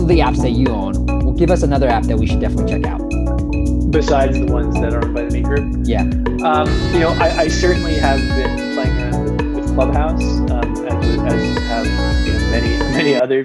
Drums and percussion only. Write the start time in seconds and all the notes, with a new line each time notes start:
0.00 tabla tin
0.11 kick, cabasa
0.26 cabasa, claves
0.39 cabasa
0.54 cabasa
0.66 kick, cross-stick, cabasa, claves
0.81 tabla tin, cabasa
0.94 cabasa
1.08 tabla na, tabla tin, cabasa, claves
1.20 kick, cabasa
1.36 cabasa
1.48 cabasa, claves
1.63 cabasa
1.75 kick, cabasa
1.90 cross-stick, cabasa, claves
2.03 cabasa
2.17 tabla ge, cabasa
2.30 kick, cabasa, claves
2.45 cabasa
2.57 cabasa
2.71 cabasa, claves
2.84 kick, cross-stick, cabasa
2.99 tabla tin, cabasa
3.11 cabasa, claves
3.26 tabla na, tabla tin, cabasa
3.39 kick, cabasa
3.53 tabla tin, tabla ge, cabasa, claves
3.66 cabasa
3.81 cabasa
3.93 kick, tabla na, cabasa, claves
4.08 cross-stick, tabla na, cabasa
4.21 tabla tin, cabasa
4.35 tabla tin, cabasa, claves
4.48 kick, cabasa
4.63 tabla na, cabasa
4.75 tabla ge, cabasa, claves
4.91 cabasa
5.02 kick, cross-stick, cabasa
5.17 tabla tin, cabasa, claves
5.30 cabasa
5.44 tabla na, tabla tin, cabasa
5.57 kick, cabasa, claves
5.72 cabasa
5.85 cabasa
5.99 cabasa, claves
6.12 kick, cabasa
6.26 cross-stick, cabasa
6.39 cabasa, claves
6.53 tabla na, tabla ge, cabasa
6.66 kick, crash, cabasa
6.81 tabla na, cabasa
6.93 cabasa, claves
7.08 cabasa
7.20 kick, cross-stick, cabasa
7.35 tabla tin, cabasa, claves
7.48 cabasa
7.63 tabla na, tabla tin, cabasa
7.75 kick, cabasa, claves
7.89 tabla tin, tabla ge, cabasa
8.03 cabasa
8.18 cabasa, claves
8.30 kick, tabla na, cabasa
8.45 cross-stick, tabla na, cabasa
8.57 tabla tin, cabasa, claves
8.72 tabla tin, cabasa
8.85 kick, cabasa
9.00 cabasa, claves
9.13 cabasa
9.27 cabasa
9.39 kick, cross-stick, cabasa, claves
9.54 tabla tin, cabasa
9.67 cabasa
9.81 tabla na, tabla tin, cabasa, claves
9.93 kick, cabasa
10.09 tabla na, cabasa
10.21 cabasa, claves
10.36 cabasa
10.48 kick, cabasa
10.63 cross-stick, cabasa, claves
10.75 cabasa
10.90 tabla na, tabla ge, cabasa
11.02 kick, cabasa, claves
11.17 tabla na, cabasa
11.30 cabasa
11.44 cabasa, claves
11.57 kick, cross-stick, cabasa
11.72 tabla tin, cabasa
11.84 cabasa, claves
11.98 tabla na, tabla tin, cabasa
12.11 kick, cabasa
12.26 tabla tin, tabla ge, cabasa, claves
12.39 cabasa
12.54 cabasa
12.66 kick, tabla na, cabasa, claves
12.81 cross-stick, tabla na, cabasa
12.93 tabla tin, cabasa
13.08 tabla tin, cabasa, claves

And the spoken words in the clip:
the apps that you own, will give us another app that we should definitely check out. Besides the ones that are owned by the Meet Group. Yeah. Um, you know, I, I, certainly have been playing around with with Clubhouse, um, as as have you know many many other